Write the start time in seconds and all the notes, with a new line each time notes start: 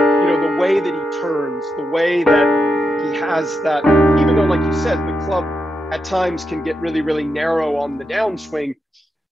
Already playing: D4 G#4 A#4
2.26 D4 G#4 A#4
3.84 D#2 D4 D#4 G4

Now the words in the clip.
you know the way that he turns, the way that he has that, even though, like you said, the club at times can get really, really narrow on the downswing